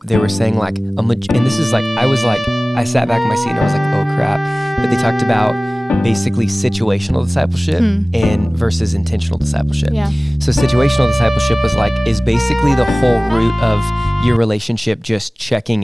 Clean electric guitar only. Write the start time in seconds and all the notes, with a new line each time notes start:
0.14 G2 F3 B3 D4
1.29 G2 F3 B3 D4
3.61 G2 F3 B3 D4
5.90 G2 F3 B3 D4
8.23 G2 F3 B3 D4
10.57 G2 F3 B3 D4
12.88 G2 F3 B3 D4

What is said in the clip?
They were saying like and this is like I was like I sat back in my seat and I was like, oh crap. But they talked about basically situational discipleship and versus intentional discipleship. Hmm. Yeah. So situational discipleship was like is basically the whole root of your relationship just checking